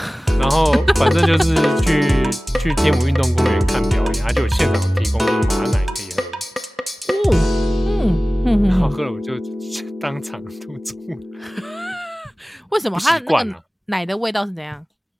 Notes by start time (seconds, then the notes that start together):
0.27 F#1 A3 E4 F#4 G#4 B4, kick, closed hi-hat, tambourine
0.43 closed hi-hat, high woodblock
0.50 open hi-hat, tambourine
0.65 C#2, closed hi-hat, tambourine
0.73 cross-stick, tambourine
0.88 kick, high woodblock
0.96 F#2 A3 E4 F#4 G#4 B4, open hi-hat, tambourine
1.11 cross-stick, tambourine
1.19 closed hi-hat, tambourine
1.34 cross-stick
1.41 C#2, open hi-hat, tambourine
1.56 A3 E4 F#4 G#4 B4, closed hi-hat, tambourine
1.64 A3 E4 F#4 G#4 B4, cross-stick, tambourine
1.79 kick, closed hi-hat
1.86 G3 D4 E4 F#4 A4, open hi-hat, tambourine
2.02 tambourine
2.09 G3 D4 E4 F#4 A4, kick, closed hi-hat, tambourine
2.25 closed hi-hat, high woodblock
2.32 open hi-hat, tambourine
2.47 E1, closed hi-hat, tambourine
2.55 cross-stick, tambourine
2.70 high woodblock
2.77 E2 G3 D4 E4 F#4 A4, open hi-hat, tambourine
2.93 cross-stick, tambourine
3.00 closed hi-hat, tambourine
3.15 cross-stick
3.23 E2, open hi-hat, tambourine
3.38 G3 D4 E4 F#4 A4, closed hi-hat, tambourine
3.46 G3 D4 E4 F#4 A4, cross-stick, tambourine
3.61 kick, closed hi-hat
3.68 E1 G3 D4 E4 F#4 A4, open hi-hat, tambourine
3.84 tambourine
3.91 F#1 A3 E4 F#4 G#4 B4, kick, closed hi-hat, tambourine
4.06 closed hi-hat, high woodblock
4.14 open hi-hat, tambourine
4.29 C#2, closed hi-hat, tambourine
4.37 cross-stick, tambourine
4.52 kick, high woodblock
4.59 F#2 A3 E4 F#4 G#4 B4, open hi-hat, tambourine
4.74 cross-stick, tambourine
4.82 closed hi-hat, tambourine
4.97 cross-stick
5.05 C#2, open hi-hat, tambourine
5.20 A3 E4 F#4 G#4 B4, closed hi-hat, tambourine
5.27 A3 E4 F#4 G#4 B4, cross-stick, tambourine
5.42 kick, closed hi-hat
5.50 G3 D4 E4 F#4 A4, open hi-hat, tambourine
5.65 tambourine
5.73 kick, closed hi-hat, tambourine
5.88 closed hi-hat, high woodblock
5.96 open hi-hat, tambourine
6.11 closed hi-hat, tambourine
6.18 cross-stick, tambourine
6.33 high woodblock
6.41 open hi-hat, tambourine
6.56 cross-stick, tambourine
6.64 closed hi-hat, tambourine
6.79 cross-stick
6.86 open hi-hat, tambourine
7.02 closed hi-hat, tambourine
7.09 cross-stick, tambourine
7.24 kick, closed hi-hat
7.32 F#1 A3 E4 F#4 G#4 B4, kick, crash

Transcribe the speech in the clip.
然后反正就是去去天母运动公园看表演，啊，就有现场提供这个马奶可以喝。哦，嗯嗯，然后喝了我就当场吐出。为什么？它那个奶的味道是怎样？